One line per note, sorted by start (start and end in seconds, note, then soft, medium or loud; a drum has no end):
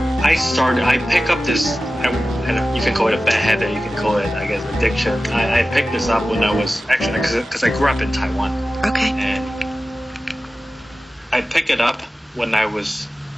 0.00 0.29 C2 medium
0.00 0.13 C3 medium
0.00 0.17 C3 medium
0.00 0.12 E3 medium
0.00 0.13 C4 medium
0.00 0.17 C4 loud
0.00 0.13 C5 medium
0.00 high conga soft
0.18 0.26 G2 medium
0.18 0.45 E3 medium
0.18 0.26 G3 medium
0.18 0.45 E4 medium
0.18 0.45 G4 medium
0.18 high conga loud
0.18 low timbale medium
0.18 low agogo loud
0.18 short guiro medium
0.18 claves medium
0.34 0.80 F2 loud
0.34 0.65 C3 medium
0.34 0.61 G3 medium
0.34 0.65 C4 loud
0.34 high conga soft
0.34 short guiro medium
0.50 0.64 C3 medium
0.50 0.64 C4 medium
0.50 0.65 C5 medium
0.50 high conga soft
0.50 low agogo medium
0.50 long guiro medium
0.67 1.00 B2 medium
0.67 0.94 F3 medium
0.67 1.00 B3 loud
0.67 0.94 F4 medium
0.67 0.94 G4 medium
0.67 high conga soft
0.67 low agogo loud
0.67 claves medium
0.83 1.59 A#1 loud
0.83 1.00 F3 medium
0.83 high conga medium
0.83 low timbale medium
0.83 short guiro medium
0.99 1.46 A#2 medium
0.99 1.27 F3 medium
0.99 1.46 A#3 loud
0.99 1.27 F4 medium
0.99 1.27 G#4 medium
0.99 high conga medium
0.99 low agogo medium
0.99 short guiro medium
1.16 1.42 E3 loud
1.16 high conga soft
1.16 low agogo loud
1.16 long guiro medium
1.16 claves medium
1.32 1.59 D3 loud
1.32 1.60 D4 loud
1.32 1.60 D5 loud
1.32 high conga soft
1.32 low agogo medium
1.48 high conga loud
1.48 high timbale loud
1.48 short guiro medium
1.59 high timbale medium
1.64 2.10 C2 loud
1.64 1.91 D3 medium
1.64 1.73 D3 medium
1.64 1.92 E3 medium
1.64 1.73 D4 loud
1.64 1.92 E4 medium
1.64 1.92 G4 medium
1.64 low conga medium
1.64 low agogo loud
1.64 short guiro medium
1.64 claves medium
1.70 low timbale medium
1.81 2.27 C3 medium
1.81 2.27 C4 loud
1.81 high conga soft
1.81 high timbale loud
1.81 low agogo medium
1.81 long guiro medium
1.92 low timbale medium
1.97 2.11 E3 medium
1.97 2.11 E4 medium
1.97 2.11 G4 medium
1.97 high conga soft
1.97 low agogo medium
2.03 low timbale loud
2.13 2.89 C2 loud
2.13 2.45 B2 medium
2.13 2.40 E3 medium
2.13 2.30 G3 medium
2.13 2.44 B3 loud
2.13 2.40 E4 medium
2.13 2.40 E5 medium
2.13 high conga medium
2.13 low timbale medium
2.13 low agogo loud
2.13 short guiro medium
2.13 claves medium
2.24 low timbale medium
2.29 high conga medium
2.29 short guiro medium
2.36 low timbale medium
2.45 2.72 C3 medium
2.45 2.77 C3 medium
2.45 2.73 C4 medium
2.45 2.77 C4 loud
2.45 2.73 C5 medium
2.45 high conga soft
2.45 low agogo medium
2.45 long guiro medium
2.62 high conga soft
2.78 3.10 G2 medium
2.78 3.05 E3 medium
2.78 3.09 G3 loud
2.78 3.05 E4 medium
2.78 3.06 G4 medium
2.78 high conga loud
2.78 low timbale medium
2.78 low agogo loud
2.78 short guiro medium
2.78 claves medium
2.94 3.40 F2 loud
2.94 short guiro medium
3.10 3.42 A2 medium
3.10 3.24 C3 medium
3.10 3.42 A3 loud
3.10 3.24 C4 medium
3.10 3.25 C5 medium
3.10 high conga soft
3.10 low agogo medium
3.10 long guiro medium
3.27 3.54 F3 medium
3.27 3.54 F4 medium
3.27 3.54 G4 medium
3.27 high conga soft
3.27 low agogo loud
3.27 claves medium
3.43 4.19 A#1 loud
3.43 3.75 G2 medium
3.43 3.75 G3 medium
3.43 high conga medium
3.43 low timbale medium
3.43 short guiro medium
3.59 3.87 F3 medium
3.59 3.87 F4 medium
3.59 3.87 G#4 medium
3.59 high conga medium
3.59 low agogo medium
3.59 short guiro medium
3.75 3.93 F3 medium
3.75 3.93 F4 medium
3.75 high conga soft
3.75 low agogo loud
3.75 long guiro medium
3.75 claves medium
3.92 4.23 G#2 medium
3.92 4.19 D3 loud
3.92 4.23 G#3 medium
3.92 4.19 D4 medium
3.92 4.19 D5 medium
3.92 high conga soft
3.92 low agogo loud
4.08 high conga loud
4.08 low timbale medium
4.08 short guiro medium
4.24 4.70 C2 loud
4.24 4.51 E3 medium
4.24 4.52 E4 medium
4.24 4.52 G4 medium
4.24 low conga medium
4.24 low agogo loud
4.24 short guiro medium
4.24 claves medium
4.41 high conga soft
4.41 low agogo loud
4.41 long guiro medium
4.57 4.71 E3 medium
4.57 4.71 E4 medium
4.57 4.71 G4 medium
4.57 high conga soft
4.57 low agogo medium
4.73 5.49 C2 medium
4.73 5.04 B2 medium
4.73 5.00 E3 medium
4.73 5.04 B3 medium
4.73 5.00 E4 medium
4.73 5.01 E5 medium
4.73 high conga medium
4.73 low timbale medium
4.73 low agogo loud
4.73 short guiro medium
4.73 claves medium
4.90 high conga medium
4.90 short guiro medium
5.05 5.32 C3 medium
5.05 5.14 C3 medium
5.05 5.32 C4 medium
5.05 5.14 C4 loud
5.05 5.33 C5 loud
5.05 low agogo medium
5.05 long guiro medium
5.23 5.30 A2 medium
5.23 5.31 A3 medium
5.23 high conga soft
5.38 5.54 G2 medium
5.38 5.65 E3 medium
5.38 5.54 G3 loud
5.38 5.65 E4 medium
5.38 5.65 G4 medium
5.38 high conga loud
5.38 low timbale medium
5.38 low agogo loud
5.38 short guiro medium
5.38 claves medium
5.54 6.00 F2 loud
5.54 5.88 C3 medium
5.54 5.88 C4 medium
5.54 high conga soft
5.54 short guiro medium
5.70 5.84 C3 medium
5.70 5.84 C4 medium
5.70 5.84 C5 medium
5.70 high conga soft
5.70 low agogo medium
5.70 long guiro medium
5.86 6.20 B2 medium
5.86 6.13 F3 medium
5.86 6.20 B3 loud
5.86 6.14 F4 medium
5.86 6.14 G4 medium
5.86 high conga soft
5.86 low agogo loud
5.86 claves medium
6.03 6.33 A#1 medium
6.03 high conga medium
6.03 low timbale medium
6.03 short guiro medium
6.19 6.35 A#2 medium
6.19 6.33 F3 medium
6.19 6.35 A#3 loud
6.19 6.33 F4 medium
6.19 6.33 G#4 medium
6.19 high conga medium
6.19 low agogo medium
6.19 short guiro medium
6.35 6.48 A#1 loud
6.35 6.44 F3 loud
6.35 6.44 G#3 loud
6.35 6.46 A#3 loud
6.35 6.44 A#3 loud
6.35 6.46 D4 loud
6.35 6.46 F4 loud
6.35 high conga loud
6.35 high timbale medium
6.35 long guiro loud
6.35 claves medium
6.51 6.64 A#1 loud
6.51 6.59 F3 medium
6.51 6.59 G#3 loud
6.51 6.59 A#3 medium
6.51 6.62 A#3 loud
6.51 6.62 D4 loud
6.51 6.62 F4 loud
6.51 high conga loud
6.51 high timbale loud
6.51 long guiro loud
6.51 claves loud
7.00 7.12 C2 loud
7.00 7.08 C3 medium
7.00 7.09 E3 loud
7.00 7.08 G3 medium
7.00 7.11 C4 loud
7.00 7.11 E4 loud
7.00 7.11 G4 loud
7.00 high conga loud
7.00 high timbale loud
7.00 long guiro loud
7.00 claves loud
7.16 7.29 C2 loud
7.16 7.25 C3 loud
7.16 7.25 E3 loud
7.16 7.25 G3 loud
7.16 7.27 C4 loud
7.16 7.27 E4 loud
7.16 7.27 G4 loud
7.16 high conga medium
7.16 high timbale loud
7.16 long guiro loud
7.16 claves loud
7.65 11.09 C2 loud
7.65 11.08 C3 medium
7.65 11.08 G3 medium
7.65 11.08 C4 medium
7.65 11.02 C4 loud
7.65 11.09 E4 medium
7.65 11.09 G4 medium
7.65 11.09 C5 loud
7.65 low conga loud
7.65 low timbale medium
7.65 long guiro loud
7.65 claves loud